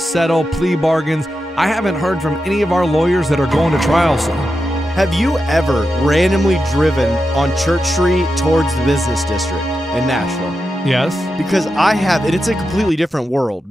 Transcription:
Already playing: sub bass D#2, ambient pad C#4 A#4, violin section G#4 G#5, celesta F#5
0.41 ambient pad D#5
0.87 ambient pad A#5
5.68 celesta C5
7.03 celesta C#5
10.15 cello F3
10.61 sub bass D#2, ambient pad C#3, cello F#3, violin section G#4 G#5
10.83 ambient pad A#4
11.51 cello G#3, celesta D#4
11.96 celesta F#5
12.43 cello F#3

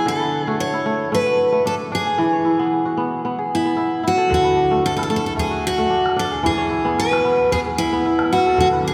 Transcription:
Already playing: kora E3 B3 E4 F#4 G#4 B4 C#5 D5
0.06 kora D3, steel-string acoustic guitar A4
0.20 kora B4
0.44 kora A3 F#4, steel-string acoustic guitar G#4
0.60 steel-string acoustic guitar C#5
0.74 kora E4
0.86 kora A3
1.12 kora A3, steel-string acoustic guitar B4
1.26 kora F#4
1.52 kora A3
1.66 kora D4, steel-string acoustic guitar A4
1.92 kora D4, steel-string acoustic guitar G#4
2.06 kora G#4
2.18 kora E3
2.33 kora C#5
2.45 kora E4
2.59 kora B3 G#4
2.85 kora F#4
2.97 kora B3
3.25 kora B3
3.38 kora G#4
3.55 steel-string acoustic guitar E4
3.65 kora B3
3.77 kora E4
4.03 kora E4
4.08 steel-string acoustic guitar F#4
4.18 kora A4
4.30 kora D3, calabash thump
4.34 steel-string acoustic guitar F#4
4.44 kora B4
4.56 kora D4
4.71 kora A3, calabash click
4.86 steel-string acoustic guitar A4, calabash click
4.97 kora E4, steel-string acoustic guitar A4, calabash click
5.03 steel-string acoustic guitar A4
5.10 kora A3, steel-string acoustic guitar A4
5.16 steel-string acoustic guitar A4
5.25 steel-string acoustic guitar A4, calabash click
5.36 kora A3, steel-string acoustic guitar G#4, calabash thump
5.51 kora F#4
5.67 steel-string acoustic guitar F#4
5.78 kora A3
5.90 kora D4
6.06 calabash click
6.16 kora D4, steel-string acoustic guitar A4
6.31 kora G#4
6.43 kora E3, steel-string acoustic guitar G#4, calabash thump
6.57 kora C#5
6.70 kora E4
6.85 kora B3 G#4, calabash click
6.98 steel-string acoustic guitar B4, calabash click
7.12 kora F#4, calabash click
7.24 kora B3
7.40 calabash click
7.52 kora B3, steel-string acoustic guitar G#4, calabash thump
7.66 kora G#4
7.78 steel-string acoustic guitar E4
7.93 kora B3
8.06 kora E4
8.19 calabash click
8.32 kora E4, steel-string acoustic guitar F#4
8.46 kora A4
8.58 kora D3, steel-string acoustic guitar F#4, calabash thump
8.72 kora B4
8.84 kora D4, steel-string acoustic guitar G#4

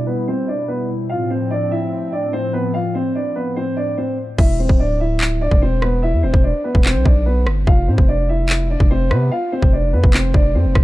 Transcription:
Already playing: analog synth pad B2 G3 E4
0.07 grand piano B3 B4
0.28 grand piano C4 C5
0.48 grand piano D4 D5
0.68 grand piano B3 B4
1.10 analog synth pad A2 F3 C4, grand piano F4 F5
1.30 grand piano C4 C5
1.51 grand piano D4 D5
1.71 grand piano E4 E5
2.12 grand piano D4 D5
2.33 grand piano C4 C5
2.53 grand piano B3 B4
2.74 grand piano F4 F5
2.95 grand piano C4 C5
3.15 grand piano D4 D5
3.36 grand piano B3 B4
3.56 grand piano C4 C5
3.77 grand piano D4 D5
3.97 grand piano C4 C5
4.38 808-style bass E1, grand piano E4 E5, kick, crash
4.59 grand piano C4 C5
4.69 808-style bass D1, kick
4.80 grand piano D4 D5
5.00 grand piano E4 E5
5.21 clap
5.41 grand piano D4 D5
5.51 808-style bass E1, kick
5.62 grand piano C4 C5
5.82 grand piano B3 B4, cross-stick
6.03 grand piano E4 E5
6.13 808-style bass E2
6.23 808-style bass E1, grand piano C4 C5
6.34 808-style bass E1, kick
6.44 grand piano D4 D5
6.64 grand piano B3 B4
6.75 808-style bass E1, kick
6.85 grand piano C4 C5, clap
6.95 808-style bass B1
7.05 808-style bass B1, grand piano D4 D5, kick
7.26 grand piano B3 B4
7.47 808-style bass G1, cross-stick
7.67 808-style bass F1, grand piano F4 F5, kick
7.88 808-style bass A2, grand piano C4 C5
7.98 808-style bass F1, kick
8.08 grand piano D4 D5
8.29 grand piano E4 E5
8.49 clap
8.70 grand piano D4 D5
8.80 808-style bass F1, kick
8.91 grand piano C4 C5
9.11 808-style bass C3, grand piano B3 B4, cross-stick
9.31 grand piano F4 F5
9.52 grand piano C4 C5
9.62 808-style bass F1, kick
9.73 grand piano D4 D5
9.93 808-style bass F2, grand piano B3 B4
10.04 808-style bass F1, kick
10.14 grand piano C4 C5, clap
10.34 808-style bass F1, grand piano D4 D5, kick
10.55 808-style bass F2, grand piano C4 C5
10.65 808-style bass F1
10.75 808-style bass F1, kick, cross-stick

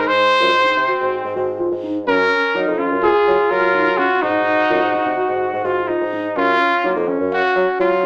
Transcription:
Already playing: bassoon G#2, flugelhorn G#3, tine electric piano D#4
0.07 trumpet C5
0.40 bassoon F#2, tine electric piano F4
0.53 bassoon G#2
0.57 flugelhorn B3
0.64 flugelhorn C4, tine electric piano D#4
0.77 bassoon C3
0.88 tine electric piano F#4
1.01 bassoon G#2
1.24 bassoon G#2
1.35 bassoon G#2, tine electric piano F#4
1.59 tine electric piano F4
1.71 bassoon G#2
1.84 tine electric piano D#4
2.07 bassoon F#2, tine electric piano C#4, flugelhorn C#4, trumpet A#4
2.55 bassoon F#3, tine electric piano D#4, flugelhorn D#4
2.68 bassoon F2
2.78 tine electric piano C#4, flugelhorn F4
2.92 bassoon F#2
3.03 tine electric piano F4, trumpet G#4
3.27 bassoon F#3
3.50 bassoon F#3, tine electric piano F4, trumpet A#4
3.75 tine electric piano D#4
3.97 tine electric piano C#4, trumpet F#4
4.22 bassoon G#2, trumpet D#4, tine electric piano D#4, flugelhorn F#4
4.70 bassoon F#2, tine electric piano F4
4.82 bassoon G#2
4.94 tine electric piano D#4
5.05 bassoon C3
5.18 tine electric piano F#4
5.29 bassoon G#2
5.53 bassoon G#2
5.64 bassoon G#2, flugelhorn F4, tine electric piano F#4
5.88 flugelhorn D#4, tine electric piano F4
6.01 bassoon G#2
6.13 tine electric piano D#4
6.36 bassoon F#2, flugelhorn C#4, tine electric piano C#4, trumpet F4
6.84 bassoon F#3, flugelhorn A#3, tine electric piano D#4
6.96 bassoon F2
7.08 tine electric piano C#4, flugelhorn C#4
7.20 bassoon F#2
7.32 trumpet F#4, tine electric piano F5
7.55 bassoon F#3
7.79 bassoon F#3, tine electric piano F4, trumpet F4

